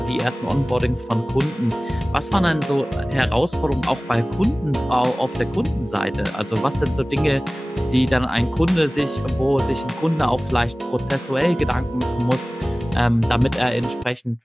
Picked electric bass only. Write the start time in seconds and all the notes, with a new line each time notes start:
0.49 G#1
0.68 G1
0.80 G#1
1.29 B1
1.71 muted picked electric bass stroke
1.90 G#1
2.01 G#1
2.31 G#2
2.92 G#1
3.11 A1
3.22 A#1
3.72 C#2
4.13 muted picked electric bass stroke
4.32 A#1
4.44 A#1
4.74 A#2
5.35 A#1
5.54 A1
5.65 A#1
6.14 C#2
6.56 muted picked electric bass stroke
6.75 A#1
6.86 A#1
7.16 A#2
7.77 A#1
7.96 G1
8.07 G#1
8.57 B1
8.98 muted picked electric bass stroke
9.17 G#1
9.29 G#1
9.59 G#2
10.19 G#1
10.38 G1
10.50 G#1
10.99 B1
11.41 muted picked electric bass stroke
11.60 G#1
11.71 G#1
12.01 G#2
12.62 G#1
12.81 A1
12.92 A#1
13.41 C#2
13.83 muted picked electric bass stroke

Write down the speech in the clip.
die ersten Onboardings von Kunden, was waren dann so die Herausforderungen auch bei Kunden, auf der Kundenseite? Also was sind so Dinge, die dann ein Kunde sich, wo sich ein Kunde auch vielleicht prozessuell Gedanken machen muss, ähm, damit er entsprechend